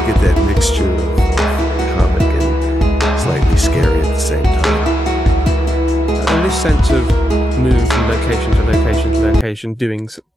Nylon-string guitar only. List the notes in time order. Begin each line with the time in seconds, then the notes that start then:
Already playing: F#3 F#4
0.36 E3 E4
0.57 A#3 A#4
0.77 G#3 G#4
1.18 F#3 F#4
1.39 G#3 G#4
1.59 E3 E4
1.79 F#3 F#4
2.20 E3 E4
2.40 E3 E4
2.82 G#3 G#4
3.02 G#3 G#4
3.22 F#3 F#4
3.63 E3 E4
3.83 A#3 A#4
4.04 G#3 G#4
4.45 F#3 F#4
4.65 G#3 G#4
4.86 E3 E4
5.06 F#3 F#4
5.46 E3 E4
5.67 E3 E4
6.08 G#3 G#4
6.28 G#3 G#4
6.49 F#3 F#4
6.89 E3 E4
7.10 A#3 A#4
7.30 G#3 G#4
7.71 F#3 F#4
7.92 G#3 G#4
8.12 E3 E4
8.32 F#3 F#4
8.73 E3 E4
8.93 E3 E4
9.35 G#3 G#4